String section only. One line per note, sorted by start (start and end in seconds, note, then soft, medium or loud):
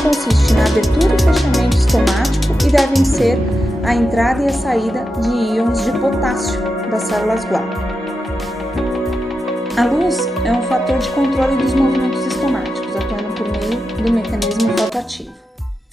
0.00 3.09 F#3 medium
0.00 3.09 C#4 medium
0.00 3.09 D#4 medium
0.00 3.08 B4 medium
3.12 14.38 F#3 medium
3.12 14.38 D#4 medium
3.12 5.92 G#4 medium
3.12 8.73 C#5 medium
3.12 8.73 F5 medium
5.95 8.74 A#4 medium
8.77 14.38 B4 medium
8.77 14.38 C#5 medium
14.42 14.89 F#3 medium
14.42 14.89 C#4 medium
14.42 14.89 D#4 medium
14.42 14.89 G#4 medium
14.42 14.89 C#5 medium